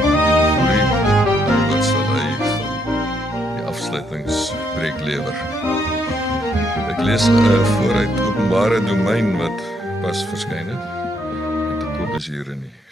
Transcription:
Already playing: flute D#5
0.02 double bass section D2, viola section D4, french horn section D4, bassoon D4, cello section D4, trumpet section D5, clarinet D5, violin section D5 D6, oboe D5
0.12 double bass section D#2, viola section D#4, bassoon D#4, french horn section D#4, cello section D#4, oboe D#5, clarinet D#5, trumpet section D#5, violin section D#5 D#6, flute G5
0.58 double bass section C2, bassoon C4, cello section C4, viola section C4, french horn section C4, trumpet section C5, violin section C5 C6, oboe C5, clarinet C5
0.91 double bass section A#1, viola section A#3, french horn section A#3, cello section A#3, bassoon A#3, clarinet A#4, trumpet section A#4, oboe A#4, violin section A#4 A#5
1.02 double bass section G#1, french horn section G#3, cello section G#3, viola section G#3, bassoon G#3, clarinet G#4, oboe G#4, trumpet section G#4, violin section G#4 G#5
1.25 double bass section G1, french horn section G3, viola section G3, bassoon G3, cello section G3, oboe G4, trumpet section G4, clarinet G4, violin section G4 G5
1.47 double bass section G#1, french horn section F3 C4, bassoon F3, viola section A#3, cello section A#3, clarinet C4, trumpet section F4, violin section A#4 A#5, oboe A#4, flute F5
1.69 viola section C4, cello section C4, violin section C5 C6, oboe C5
1.93 flute G#5
2.15 viola section A#3, cello section A#3, violin section A#4 A#5, oboe A#4
2.26 cello section C4, viola section C4, violin section C5 C6, oboe C5
2.38 double bass section A1, french horn section F3 D#4, bassoon F3, cello section D4, viola section D4, clarinet D#4, trumpet section F4, violin section D5 D6, oboe D5, flute F5
2.62 cello section C4, viola section C4, violin section C5 C6, oboe C5
2.84 double bass section A#1, french horn section G3 D#4, bassoon G3, cello section C4, viola section C4, clarinet D#4, trumpet section A#4, oboe C5, violin section C5 C6, flute G5
3.32 bassoon G3, cello section A#3, viola section A#3, oboe A#4, violin section A#4 A#5
3.79 french horn section F3 D4, bassoon F3, clarinet D4, trumpet section A#4
4.03 bassoon G3
4.25 double bass section D#2, french horn section G3 D#4, bassoon G3, clarinet D#4, trumpet section A#4, flute D#5
4.48 double bass section D#2, cello section C4, viola section C4, violin section C5 C6, oboe C5
4.73 double bass section D#2
4.94 double bass section D#2, cello section A#3, viola section A#3, violin section A#4 A#5, oboe A#4
5.17 double bass section D#2, cello section C4, viola section C4, violin section C5 C6, oboe C5, flute F5
5.41 double bass section D#2
5.51 cello section D4, viola section D4, violin section D5 D6, oboe D5
5.61 double bass section D#2, french horn section G3 D#4, bassoon G3, clarinet C4, cello section D#4, viola section D#4, trumpet section C5, violin section D#5 D#6, flute D#5, oboe D#5
5.85 double bass section D#2
6.07 double bass section D#2, cello section C4, viola section C4, violin section C5 C6, oboe C5, flute G5
6.30 double bass section D#2
6.41 viola section A#3, cello section A#3, violin section A#4 A#5, oboe A#4
6.51 double bass section D#2, viola section G#3, cello section G#3, violin section G#4 G#5, oboe G#4, flute F5
6.74 double bass section D#2, cello section G3, viola section G3, violin section G4 G5, oboe G4
6.97 double bass section G#1, french horn section G#3 D#4, bassoon G#3, clarinet C4, trumpet section C5, flute D#5
7.20 cello section A#3, viola section A#3, violin section A#4 A#5, oboe A#4
7.43 flute D5
7.65 cello section G#3, viola section G#3, oboe G#4, violin section G#4 G#5
7.77 cello section G3, viola section G3, oboe G4, violin section G4 G5
7.88 double bass section C2, cello section G#3, french horn section G#3 D#4, viola section G#3, oboe G#4, violin section G#4 G#5, trumpet section C5, flute C5
8.12 viola section C4, cello section C4, oboe C5, violin section C5 C6
8.35 double bass section A#1, french horn section G3 D#4, bassoon G3, viola section A#3, cello section A#3, clarinet D#4, flute A#4, trumpet section A#4, oboe A#4, violin section A#4 A#5
8.85 bassoon G3
9.32 double bass section A#1, french horn section F3 D4 A#4, bassoon F3, cello section A#3, clarinet D4, trumpet section A#4 A#5, flute A#5, oboe A#5
9.57 bassoon G3
9.79 double bass section G2, cello section G3, french horn section G4, viola section G4, violin section G4, clarinet A#4, oboe G5, flute G5, trumpet section G5
10.25 double bass section G#2, cello section G#3, violin section G#4, french horn section G#4, viola section G#4, flute G#5, oboe G#5, trumpet section G#5
10.47 double bass section G2, cello section G3, violin section G4, viola section G4, french horn section G4, flute G5, trumpet section G5, oboe G5
10.71 double bass section F2, cello section F3, violin section F4, viola section F4, french horn section F4, clarinet C5, oboe F5, flute F5, trumpet section F5
11.15 double bass section D#2, cello section D#3, violin section D#4, viola section D#4, french horn section D#4, flute D#5, trumpet section D#5, oboe D#5
11.83 double bass section D2, cello section D3, violin section D4, viola section D4, french horn section D4, oboe D5, trumpet section D5, flute D5
12.05 double bass section A#2, cello section A#3, clarinet A#4, violin section A#4, viola section A#4, french horn section A#4, oboe A#5, flute A#5, trumpet section A#5

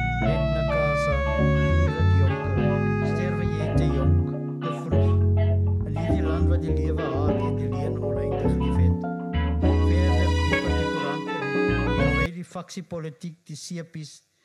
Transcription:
Already playing: fingered electric bass A#1, reed electric piano D3 F#3 A#3 E4, alto saxophone F#5
0.20 fingered electric bass B1, reed electric piano C#3 A3 E4, clean electric guitar D4 E4 A4 C#5
0.26 reed electric piano D3, alto saxophone E5
0.52 muted clean electric guitar stroke
0.67 clean electric guitar D4 E4 A4 D5, alto saxophone D5
0.80 muted clean electric guitar stroke
0.97 muted clean electric guitar stroke
1.11 fingered electric bass C#2, alto saxophone C#5
1.26 clean electric guitar D4 E4 A4 D5
1.38 fingered electric bass D2, reed electric piano D3 A3 C#4 F#4, muted clean electric guitar stroke
1.55 clean electric guitar D4 E4 A4 C#5
1.68 fingered electric bass E2, muted clean electric guitar stroke
1.85 alto saxophone A4, muted clean electric guitar stroke
1.98 fingered electric bass F#2, muted clean electric guitar stroke
2.13 muted clean electric guitar stroke
2.26 clean electric guitar D4 E4 A4 C#5, alto saxophone G#4
2.43 fingered electric bass G1, muted clean electric guitar stroke
2.56 fingered electric bass G#1, reed electric piano D3 G#3 B3 F#4, clean electric guitar D4 F#4 B4 D5
2.86 muted clean electric guitar stroke
3.02 clean electric guitar D4 F#4 B4 E5
3.15 muted clean electric guitar stroke
3.31 muted clean electric guitar stroke
3.45 fingered electric bass G#1
3.60 clean electric guitar D4 F#4 B4 E5
3.74 fingered electric bass C#2, reed electric piano D3 B3 C#4 D4, muted clean electric guitar stroke
3.82 reed electric piano F4
3.89 clean electric guitar B3 F4 G#4 D5
4.03 fingered electric bass F2, muted clean electric guitar stroke
4.19 muted clean electric guitar stroke
4.33 muted clean electric guitar stroke
4.48 muted clean electric guitar stroke
4.62 clean electric guitar B3 F4 G#4 D5
4.78 muted clean electric guitar stroke
4.91 fingered electric bass F#1, reed electric piano F#3 A3 E4 G#4, clean electric guitar A3 E4 G#4 C#5
5.21 muted clean electric guitar stroke
5.37 clean electric guitar A3 E4 G#4 E5
5.50 muted clean electric guitar stroke
5.67 muted clean electric guitar stroke
5.80 fingered electric bass G#1
5.96 clean electric guitar A3 E4 G#4 E5
6.09 fingered electric bass D#2, reed electric piano E3 C#4 D#4 G4, muted clean electric guitar stroke
6.25 clean electric guitar A#3 E4 G4 C#5
6.39 fingered electric bass E2, muted clean electric guitar stroke
6.55 muted clean electric guitar stroke
6.68 fingered electric bass D#2, reed electric piano E4 A#4, muted clean electric guitar stroke
6.85 muted clean electric guitar stroke
6.97 clean electric guitar A#3 E4 G4 C#5, reed electric piano E4 A4
7.14 fingered electric bass G1, reed electric piano C#4 G4, muted clean electric guitar stroke
7.27 fingered electric bass G#1, reed electric piano F#3 A3 D4 G#4, clean electric guitar G#3 D4 F#4 B4
7.34 reed electric piano B3
7.57 muted clean electric guitar stroke
7.72 clean electric guitar G#3 D4 F#4 C#5
7.86 reed electric piano F#4 B4, muted clean electric guitar stroke
8.02 reed electric piano G#4 D5, muted clean electric guitar stroke
8.16 fingered electric bass G#1, reed electric piano G#4 C#5
8.31 clean electric guitar G#3 D4 F#4 C#5, reed electric piano F#4 B4
8.44 fingered electric bass C#2, reed electric piano F3 B3 C#4 A4, muted clean electric guitar stroke
8.60 clean electric guitar A3 C#4 F4 B4
8.74 fingered electric bass F2, reed electric piano A5, muted clean electric guitar stroke
8.90 muted clean electric guitar stroke
9.03 reed electric piano F5, muted clean electric guitar stroke
9.20 muted clean electric guitar stroke
9.33 fingered electric bass D#2, clean electric guitar A3 C#4 F4 B4
9.49 muted clean electric guitar stroke
9.62 fingered electric bass E2, reed electric piano F#3 C#4 D#4 F#4, clean electric guitar G#3 D#4 F#4 C#5, violin section B4 B5
9.70 reed electric piano G#4
9.92 muted clean electric guitar stroke
10.08 clean electric guitar G#3 D#4 F#4 D#5
10.22 muted clean electric guitar stroke
10.38 muted clean electric guitar stroke
10.51 reed electric piano F#3 C#4 D#4 G#4, alto saxophone C#5, muted fingered electric bass stroke
10.67 fingered electric bass D#2, clean electric guitar G#3 D#4 F#4 D#5, alto saxophone B4
10.81 muted clean electric guitar stroke
10.97 clean electric guitar G#3 D#4 F#4 C#5
11.10 muted clean electric guitar stroke
11.27 alto saxophone A4, muted clean electric guitar stroke
11.40 alto saxophone G#4, muted clean electric guitar stroke
11.55 reed electric piano F#3 C#4 D#4 G#4, muted clean electric guitar stroke
11.68 fingered electric bass A#1, clean electric guitar G#3 D#4 F#4 C#5
11.85 alto saxophone B4, muted clean electric guitar stroke
11.97 fingered electric bass B1, reed electric piano D3 B3 C#4 A4, clean electric guitar A3 D4 F#4 C#5, violin section C#5 C#6, alto saxophone C#5

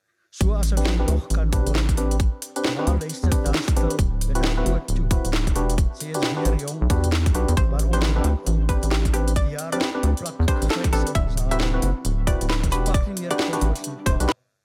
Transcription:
0.41 analog synth bass A1, ambient pad C4, kick, closed hi-hat
0.54 ambient pad G4
0.59 ambient pad B5, open hi-hat
0.77 synth stab C4 D4 G4 B4, ambient pad D5, closed hi-hat
0.86 snare
0.99 synth stab C4 D4 G4 B4
1.08 analog synth bass D2, open hi-hat
1.30 analog synth bass A1, closed hi-hat
1.53 synth stab C4 D4 G4 B4, kick, open hi-hat
1.66 analog synth bass A1, closed hi-hat
1.75 snare
1.89 kick, closed hi-hat
1.97 synth stab C4 D4 G4 B4, open hi-hat
2.11 closed hi-hat
2.20 kick, closed hi-hat
2.42 open hi-hat
2.56 synth stab C4 D4 G4 B4, closed hi-hat
2.65 snare
2.79 synth stab C4 D4 G4 B4
2.87 analog synth bass D2, open hi-hat
3.01 closed hi-hat
3.09 closed hi-hat
3.23 analog synth bass E2
3.32 synth stab C4 D4 G4 B4, kick, open hi-hat
3.45 analog synth bass A1, closed hi-hat
3.54 snare
3.68 kick, closed hi-hat
3.76 analog synth bass A1, synth stab C4 D4 G4 B4, open hi-hat
3.90 closed hi-hat
3.99 analog synth bass D1, kick, closed hi-hat
4.21 open hi-hat
4.25 ambient pad F#4
4.35 synth stab C4 E4 F#4 B4, closed hi-hat
4.44 ambient pad E5, snare
4.57 synth stab C4 E4 F#4 B4
4.66 analog synth bass F#1, open hi-hat
4.88 analog synth bass D1, closed hi-hat
5.11 synth stab C4 E4 F#4 B4, kick, open hi-hat
5.25 analog synth bass D1, closed hi-hat
5.33 snare
5.47 kick, closed hi-hat
5.56 analog synth bass E1, synth stab D4 F#4 G4 B4, ambient pad D4, open hi-hat
5.64 ambient pad G4
5.70 closed hi-hat
5.78 kick, closed hi-hat
6.00 open hi-hat
6.14 synth stab D4 F#4 G4 B4, closed hi-hat
6.23 snare
6.37 synth stab D4 F#4 G4 B4
6.45 analog synth bass A1, open hi-hat
6.59 closed hi-hat
6.68 closed hi-hat
6.81 analog synth bass B1
6.90 analog synth bass E2, synth stab D4 F#4 G4 B4, kick, open hi-hat
7.04 closed hi-hat
7.12 snare
7.26 kick, closed hi-hat
7.34 analog synth bass B1, synth stab D4 F#4 G4 B4, open hi-hat
7.48 analog synth bass E2, closed hi-hat
7.57 analog synth bass A1, ambient pad C4, synth pluck C5, kick, closed hi-hat
7.74 ambient pad D5
7.79 open hi-hat
7.93 synth stab C4 D4 G4 B4, synth pluck C5, cross-stick, closed hi-hat
8.02 snare
8.16 synth stab C4 D4 G4 B4
8.24 analog synth bass D2, open hi-hat
8.46 analog synth bass A1, closed hi-hat
8.69 synth stab C4 D4 G4 B4, synth pluck B4, kick, cross-stick, open hi-hat
8.83 analog synth bass A1, closed hi-hat
8.91 synth pluck G4, snare
9.05 kick, closed hi-hat
9.13 synth stab C4 D4 G4 B4, synth pluck G4, open hi-hat
9.28 closed hi-hat
9.36 synth pluck D5, kick, closed hi-hat
9.59 open hi-hat
9.72 synth stab C4 D4 G4 B4, synth pluck D5, cross-stick, closed hi-hat
9.81 snare
9.95 synth stab C4 D4 G4 B4
10.03 analog synth bass D2, open hi-hat
10.17 closed hi-hat
10.26 closed hi-hat
10.39 analog synth bass E2
10.48 synth stab C4 D4 G4 B4, synth pluck C5, kick, cross-stick, open hi-hat
10.62 analog synth bass A1, closed hi-hat
10.70 synth pluck A4, snare
10.84 kick, closed hi-hat
10.93 analog synth bass A1, synth stab C4 D4 G4 B4, synth pluck A4, open hi-hat
11.07 closed hi-hat
11.15 analog synth bass D1, synth pluck E5, kick, closed hi-hat
11.34 ambient pad F#4, open hi-hat
11.51 synth stab C4 E4 F#4 B4, synth pluck E5, cross-stick, closed hi-hat
11.60 ambient pad E5, snare
11.74 synth stab C4 E4 F#4 B4
11.82 analog synth bass F#1, open hi-hat
12.05 analog synth bass D1, closed hi-hat
12.27 synth stab C4 E4 F#4 B4, synth pluck D5, kick, cross-stick, open hi-hat
12.41 analog synth bass D1, closed hi-hat
12.50 synth pluck B4, snare
12.63 kick, closed hi-hat
12.72 analog synth bass E1, ambient pad D4, synth stab D4 F#4 G4 B4, synth pluck B4, open hi-hat
12.81 ambient pad G4
12.86 closed hi-hat
12.94 synth pluck D5, kick, closed hi-hat
13.17 open hi-hat
13.31 synth stab D4 F#4 G4 B4, synth pluck D5, cross-stick, closed hi-hat
13.39 snare
13.53 synth stab D4 F#4 G4 B4, closed hi-hat
13.61 analog synth bass A1, open hi-hat
13.76 closed hi-hat
13.84 closed hi-hat
14.06 analog synth bass D1, synth pluck C5, kick, cross-stick, open hi-hat
14.20 analog synth bass B1, synth stab D4 F#4 G4 B4, closed hi-hat
14.29 synth pluck B4, snare

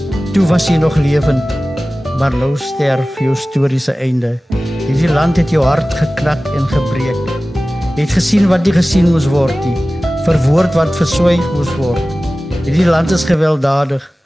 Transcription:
Already playing: nylon-string guitar D3 C4 G4 A4, tine electric piano A3 D4 G4 D5
0.08 fingered electric bass G1, nylon-string guitar G3, tine electric piano A3 F4 G4, kick
0.12 vibraphone D4 B4, nylon-string guitar A4, tine electric piano B4, closed hi-hat, shaker
0.26 shaker
0.40 nylon-string guitar F4, vibraphone G4 E5, closed hi-hat, shaker
0.53 fingered electric bass A1, shaker
0.67 fingered electric bass B1, clean electric guitar G4, nylon-string guitar G4, cross-stick, closed hi-hat, shaker
0.81 nylon-string guitar A4, shaker
0.95 fingered electric bass G1, nylon-string guitar F4, vibraphone F4 D5, kick, closed hi-hat, shaker
1.08 shaker
1.22 fingered electric bass A1, nylon-string guitar B3, clean electric guitar E5, kick, closed hi-hat, shaker
1.36 shaker
1.49 fingered electric bass F1, vibraphone D4 B4, nylon-string guitar A4, kick, cross-stick, closed hi-hat, shaker
1.62 shaker
1.77 fingered electric bass A1, nylon-string guitar B3, cross-stick, closed hi-hat, shaker
1.91 shaker
2.05 fingered electric bass F1, nylon-string guitar F4, clean electric guitar D5, closed hi-hat, shaker
2.18 shaker
2.32 clean electric guitar B4, kick, crash
2.60 clean electric guitar G4
2.90 clean electric guitar G4
3.17 clean electric guitar A4
4.50 fingered electric bass A1, tine electric piano A3 C4 E4 G4, nylon-string guitar A3 B4, kick, crash
4.55 tine electric piano B4
4.65 shaker
4.79 nylon-string guitar G4, closed hi-hat, shaker
4.94 fingered electric bass B1, shaker
5.07 fingered electric bass C2, clean electric guitar G4, nylon-string guitar B4, cross-stick, closed hi-hat, shaker
5.21 shaker
5.35 fingered electric bass A1, nylon-string guitar G4, kick, closed hi-hat, shaker
5.48 shaker
5.62 fingered electric bass B1, nylon-string guitar C4, clean electric guitar E5, kick, closed hi-hat, shaker
5.77 shaker
5.89 fingered electric bass G1, nylon-string guitar B4, kick, cross-stick, closed hi-hat, shaker
6.03 shaker
6.17 fingered electric bass B1, nylon-string guitar C4, cross-stick, closed hi-hat, shaker
6.31 shaker
6.45 fingered electric bass G1, nylon-string guitar G4, clean electric guitar D5, closed hi-hat, shaker
6.58 shaker
6.70 fingered electric bass A1, tine electric piano A3 C4 E4 G4, nylon-string guitar A3 B4, clean electric guitar C5, kick, closed hi-hat, shaker
6.75 tine electric piano C5
6.86 shaker
6.99 nylon-string guitar G4, clean electric guitar B4, closed hi-hat, shaker
7.13 fingered electric bass G1, shaker
7.27 fingered electric bass A1, nylon-string guitar B4, clean electric guitar C5, cross-stick, closed hi-hat, shaker
7.41 shaker
7.55 fingered electric bass B1, nylon-string guitar G4, clean electric guitar G4, kick, closed hi-hat, shaker
7.68 shaker
7.81 nylon-string guitar C4, kick, closed hi-hat, shaker
7.96 shaker
8.09 fingered electric bass A1, nylon-string guitar B4, kick, cross-stick, closed hi-hat, shaker
8.23 shaker
8.37 nylon-string guitar C4, cross-stick, closed hi-hat, shaker
8.51 shaker
8.65 fingered electric bass F1, nylon-string guitar G4, closed hi-hat, shaker
8.78 shaker
8.90 fingered electric bass E1, nylon-string guitar E3 B4, tine electric piano G3 B3 D4 E4, kick, closed hi-hat, shaker
8.95 tine electric piano B4
9.06 shaker
9.20 nylon-string guitar G4, closed hi-hat, shaker
9.34 fingered electric bass F1, shaker
9.48 fingered electric bass G1, clean electric guitar G4, nylon-string guitar B4, cross-stick, closed hi-hat, shaker
9.62 shaker
9.75 fingered electric bass E1, nylon-string guitar G4, kick, closed hi-hat, shaker
9.88 shaker
10.02 fingered electric bass G1, nylon-string guitar D4, clean electric guitar E5, kick, closed hi-hat, shaker
10.17 shaker
10.30 fingered electric bass E1, nylon-string guitar B4, kick, cross-stick, closed hi-hat, shaker
10.44 shaker
10.58 fingered electric bass G1, nylon-string guitar D4, clean electric guitar E5, cross-stick, closed hi-hat, shaker
10.72 shaker
10.85 fingered electric bass F1, nylon-string guitar G4, clean electric guitar D5, closed hi-hat, shaker
11.00 shaker
11.10 fingered electric bass E1, nylon-string guitar E3, tine electric piano G3 B3 D4 E4, clean electric guitar C5, kick, closed hi-hat, shaker
11.14 nylon-string guitar B4, tine electric piano B4
11.27 shaker
11.38 nylon-string guitar G4, clean electric guitar B4, closed hi-hat, shaker
11.54 fingered electric bass E1, shaker
11.67 fingered electric bass F1, nylon-string guitar B4, clean electric guitar C5, cross-stick, closed hi-hat, shaker
11.82 shaker
11.94 fingered electric bass G1, clean electric guitar G4, nylon-string guitar G4, kick, cross-stick, closed hi-hat, shaker
12.09 shaker
12.23 nylon-string guitar D4, kick, closed hi-hat, shaker
12.38 shaker
12.51 fingered electric bass E1, nylon-string guitar B4, kick, cross-stick, closed hi-hat, shaker
12.64 shaker
12.79 nylon-string guitar D4, cross-stick, closed hi-hat, shaker
12.93 shaker
13.04 fingered electric bass D2, nylon-string guitar D3, tine electric piano A3 C4 D4 G4, closed hi-hat, shaker
13.09 tine electric piano C5
13.20 shaker

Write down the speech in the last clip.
Toe was jy nog lewend, maar nou sterf jou storie se einde. Hierdie land het jou hart geknak en gebreek. Jy het gesien wat nie gesien moes word nie, verwoord wat verswyg moes word. Hierdie land is gewelddadig,